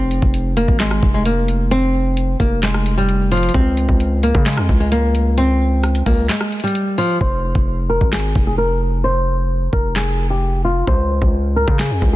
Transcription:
Already playing: 808-style bass F1, nylon-string guitar C4
0.11 closed hi-hat
0.22 808-style bass F1, kick
0.34 closed hi-hat
0.57 nylon-string guitar A#3, closed hi-hat
0.68 808-style bass G#1, kick
0.80 nylon-string guitar G#3, snare, clap, closed hi-hat
0.91 cross-stick
1.03 808-style bass F1, kick
1.14 nylon-string guitar G#3
1.25 nylon-string guitar A#3, closed hi-hat
1.48 closed hi-hat
1.71 nylon-string guitar C4, closed hi-hat
2.17 closed hi-hat
2.40 808-style bass F1, nylon-string guitar A#3, kick, closed hi-hat
2.63 nylon-string guitar G#3, snare, clap, closed hi-hat
2.74 cross-stick
2.86 closed hi-hat
2.98 nylon-string guitar G3
3.09 closed hi-hat
3.32 nylon-string guitar F3, closed hi-hat, open hi-hat
3.37 closed hi-hat
3.43 closed hi-hat
3.49 closed hi-hat
3.54 808-style bass C#2, nylon-string guitar C4, kick, closed hi-hat
3.77 closed hi-hat
3.89 808-style bass C#2, kick
4.00 closed hi-hat
4.23 nylon-string guitar A#3, closed hi-hat
4.35 808-style bass C#3, kick
4.46 nylon-string guitar G#3, snare, clap, closed hi-hat
4.57 808-style bass F2, cross-stick
4.69 808-style bass C#2, kick
4.80 nylon-string guitar G#3
4.92 nylon-string guitar A#3, closed hi-hat
5.15 closed hi-hat
5.38 nylon-string guitar C4, closed hi-hat
5.83 cross-stick, closed hi-hat
5.95 closed hi-hat
6.06 808-style bass C#2, nylon-string guitar A#3, kick, open hi-hat
6.29 nylon-string guitar G#3, snare, clap, closed hi-hat
6.41 cross-stick
6.52 closed hi-hat
6.60 nylon-string guitar G3, closed hi-hat
6.67 closed hi-hat
6.75 closed hi-hat
6.98 nylon-string guitar F3, open hi-hat
7.21 808-style bass F1, nylon-string guitar C5, kick
7.55 808-style bass F1, kick
7.89 nylon-string guitar A#4
8.01 808-style bass G#1, kick
8.12 nylon-string guitar G#4, snare, clap
8.35 808-style bass F1, kick
8.47 nylon-string guitar G#4
8.58 nylon-string guitar A#4
9.04 nylon-string guitar C5
9.73 808-style bass F1, nylon-string guitar A#4, kick
9.96 nylon-string guitar G#4, snare, clap
10.30 nylon-string guitar G4
10.65 nylon-string guitar F4
10.87 808-style bass C#2, nylon-string guitar C5, kick
11.22 808-style bass C#2, kick
11.56 nylon-string guitar A#4
11.68 808-style bass C#3, kick
11.79 nylon-string guitar G#4, snare, clap
11.91 808-style bass F2
12.02 808-style bass C#2, kick

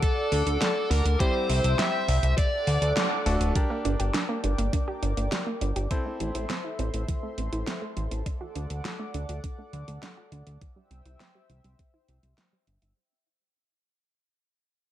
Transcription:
Already playing: electric grand piano A3 D4 F#4 A4, analog synth pad A4 D5 F#5 D6
0.03 lead electric guitar A4, kick, closed hi-hat
0.32 analog synth bass D2, open hi-hat
0.47 analog synth bass D2, closed hi-hat
0.62 lead electric guitar A4, snare, closed hi-hat
0.91 analog synth bass D2, lead electric guitar A#4, open hi-hat
1.05 analog synth bass D2, closed hi-hat
1.20 electric grand piano G3 C4 E4 G4, lead electric guitar C5, analog synth pad C5 E5 G5 E6, kick, closed hi-hat
1.50 analog synth bass C2, open hi-hat
1.64 analog synth bass C2, closed hi-hat
1.79 lead electric guitar E5, snare, closed hi-hat
2.08 analog synth bass C2, open hi-hat
2.23 analog synth bass C2, closed hi-hat
2.38 analog synth pad A4 D5 F#5 D6, lead electric guitar D5, kick, closed hi-hat
2.67 analog synth bass D2, open hi-hat
2.82 analog synth bass D2, closed hi-hat
2.97 snare, closed hi-hat
3.26 analog synth bass D1, electric grand piano A3 D4 F#4 A4, open hi-hat
3.41 analog synth bass D1, closed hi-hat
3.55 synth arpeggio sound G3, electric grand piano D4 G4 A#4 D5, analog synth pad A#4 D5 G5 D6, kick, closed hi-hat
3.70 synth arpeggio sound A#3
3.85 analog synth bass G1, synth arpeggio sound D4, closed hi-hat
3.99 analog synth bass G1, synth arpeggio sound G4, closed hi-hat
4.14 synth arpeggio sound D4, snare, closed hi-hat
4.29 synth arpeggio sound A#3
4.44 analog synth bass G1, synth arpeggio sound G3, closed hi-hat
4.58 analog synth bass G1, synth arpeggio sound A#3, closed hi-hat
4.73 synth arpeggio sound D4, kick, closed hi-hat
4.88 synth arpeggio sound G4
5.03 analog synth bass G1, synth arpeggio sound D4, closed hi-hat
5.17 analog synth bass G1, synth arpeggio sound A#3, closed hi-hat
5.32 synth arpeggio sound G3, snare, closed hi-hat
5.47 synth arpeggio sound A#3
5.61 analog synth bass G1, synth arpeggio sound D4, closed hi-hat
5.76 analog synth bass G1, synth arpeggio sound G4, closed hi-hat
5.91 electric grand piano C4 E4 A4 C5, synth arpeggio sound C4, analog synth pad A4 C5 E5 C6, kick, closed hi-hat
6.06 synth arpeggio sound A3
6.20 analog synth bass A1, synth arpeggio sound E3, closed hi-hat
6.35 analog synth bass A1, synth arpeggio sound A3, closed hi-hat
6.50 synth arpeggio sound C4, snare, closed hi-hat
6.64 synth arpeggio sound E4
6.79 analog synth bass A1, synth arpeggio sound C4, closed hi-hat
6.94 analog synth bass A1, synth arpeggio sound A3, closed hi-hat
7.08 synth arpeggio sound E3, kick, closed hi-hat
7.23 synth arpeggio sound A3
7.38 analog synth bass A1, synth arpeggio sound C4, closed hi-hat
7.52 analog synth bass A1, synth arpeggio sound E4, closed hi-hat
7.67 synth arpeggio sound C4, snare, closed hi-hat
7.82 synth arpeggio sound A3
7.97 analog synth bass A1, synth arpeggio sound E3, closed hi-hat
8.11 analog synth bass A1, synth arpeggio sound A3, closed hi-hat
8.26 synth arpeggio sound D4, analog synth pad D5 F#5 D6, kick, closed hi-hat
8.41 synth arpeggio sound F#4
8.55 analog synth bass D2, synth arpeggio sound D4, closed hi-hat
8.70 analog synth bass D2, synth arpeggio sound A3, closed hi-hat
8.85 synth arpeggio sound F#3, snare, closed hi-hat
8.99 synth arpeggio sound A3
9.14 analog synth bass D2, synth arpeggio sound D4, closed hi-hat
9.29 analog synth bass D2, synth arpeggio sound F#4, closed hi-hat
9.44 synth arpeggio sound D4, kick, closed hi-hat
9.58 synth arpeggio sound A3
9.73 analog synth bass D2, synth arpeggio sound F#3, closed hi-hat
9.88 analog synth bass D2, synth arpeggio sound A3, closed hi-hat
10.03 synth arpeggio sound D4, snare, closed hi-hat
10.17 synth arpeggio sound F#4
10.32 analog synth bass D2, synth arpeggio sound D4, closed hi-hat
10.47 analog synth bass D2, synth arpeggio sound A3, closed hi-hat
10.61 synth arpeggio sound E3, analog synth pad C5 E5 G5 E6, kick, closed hi-hat
10.76 synth arpeggio sound G3
10.91 analog synth bass C2, synth arpeggio sound C4, closed hi-hat
11.06 analog synth bass C2, synth arpeggio sound E4, closed hi-hat
11.20 synth arpeggio sound C4, snare, closed hi-hat
11.35 synth arpeggio sound G3
11.50 analog synth bass C2, synth arpeggio sound E3, closed hi-hat
11.64 analog synth bass C2, synth arpeggio sound G3, closed hi-hat
11.79 synth arpeggio sound C4, kick, closed hi-hat
11.94 synth arpeggio sound E4
12.08 analog synth bass C2, synth arpeggio sound C4, closed hi-hat
12.23 analog synth bass C2, synth arpeggio sound G3, closed hi-hat
12.38 synth arpeggio sound E3, snare, closed hi-hat
12.53 synth arpeggio sound G3
12.67 analog synth bass G1, synth arpeggio sound C4, closed hi-hat
12.82 analog synth bass G1, synth arpeggio sound E4, closed hi-hat

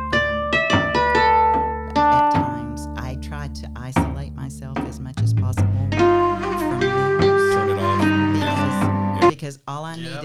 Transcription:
Already playing: upright bass D2, qanun C5
0.13 qanun D5
0.53 qanun E5
0.70 upright bass D2, qanun D5, frame drum
0.94 qanun B4
1.15 qanun A4
1.54 frame drum
1.96 qanun D4
2.34 upright bass D2, frame drum
3.96 upright bass D2, frame drum
4.76 frame drum
5.17 upright bass A1
5.37 upright bass G1
5.57 upright bass G1, cello section G2, frame drum
5.92 qanun D#4
5.97 ney F4, qanun F4, frame drum
6.43 ney G4
6.53 ney F4
6.61 ney D#4
6.71 ney F4
6.79 ney G4, qanun G4
7.19 upright bass G2, ney G4, qanun G4, frame drum
7.80 ney F4
8.00 ney D#4, qanun D#4, frame drum
8.40 ney D4, qanun D4
8.47 qanun C4
8.55 ney D4, qanun D4
8.81 upright bass G1, frame drum
9.22 ney F4, qanun F4, frame drum

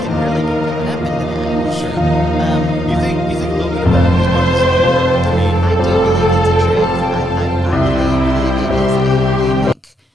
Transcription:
Already playing: harp D3 A3 D4 F4 F5, grand piano A3 F4 F5, violin section A5
0.07 cello section D#2, grand piano D#2, double bass section D#2, harp D#3, viola section A#4, violin section D#5 F5
0.31 harp D#4, violin section D#5 F5
0.54 harp F3, violin section D#5 F5
0.79 harp F4, violin section D#5 F5
1.01 cello section D#2, double bass section D#2, grand piano F3 F4 F5, viola section D#4, violin section D#5 F5, harp F5
1.26 harp F4, violin section D#5 F5
1.48 harp F3, violin section D#5 F5
1.73 harp D#4, violin section D#5 F5
1.96 double bass section D#2, cello section D#2, harp D#3, grand piano F3 F4 F5, violin section D#5 F5
2.20 harp F3, violin section D#5 F5
2.43 harp D#4, violin section D#5 F5
2.67 harp F4, violin section D#5 F5
2.89 cello section D#2, double bass section D#2, grand piano F3 F4 F5, violin section D#5, harp F5
2.94 violin section F5
3.13 harp F4, violin section D#5 F5
3.37 harp F3, viola section G4, violin section D#5 F5
3.61 harp D#4, viola section A#4, violin section D#5 F5
3.85 double bass section F1, grand piano F2, cello section F2, timpani F2, harp F3, violin section A4 F5 A5, viola section C5
4.11 harp G3, violin section C5 G5 A5
4.34 harp F4, violin section A4 F5 A5
4.59 harp C5, violin section C5 G5 A5
4.80 double bass section F1, cello section F2, grand piano G3 F4 C5, harp G4, violin section A4 F5 A5
5.06 harp C5, violin section C5 G5 A5
5.29 harp F4, viola section A4, violin section A4 F5 A5
5.54 harp G3, violin section C5 G5 A5
5.77 double bass section F1, cello section F2, harp F3, grand piano G3 F4 C5, violin section A4 F5 A5
6.02 harp F4, violin section C5 G5 A5
6.27 harp G3, violin section A4 F5 A5
6.51 harp C5, violin section C5 G5 A5
6.73 double bass section F1, cello section F2, grand piano G3 F4, harp G4, violin section A4 F5 A5
6.77 grand piano C5
7.00 harp C5, violin section C5 G5 A5
7.23 harp F4, violin section A4 F5 A5, viola section A4
7.47 harp G3, viola section F4, violin section C5 G5 A5
7.70 cello section C2, double bass section C2, grand piano C2, harp C3, viola section E4, violin section G4 E5 C6
7.96 harp C4, violin section C5 G5
8.20 harp G3, violin section G4 E5 C6
8.44 harp E4, violin section C5 G5
8.68 cello section C2, double bass section C2, grand piano G3 E4 C5, viola section G4, violin section G4 E5, harp C5
8.72 violin section C6
8.94 harp E4, violin section C5 G5
9.17 harp G3, violin section G4 E5 C6
9.42 harp C4, violin section C5 G5
9.65 cello section C2, double bass section C2, harp C3, grand piano G3 E4 C5, violin section G4 E5 C6, viola section A#4

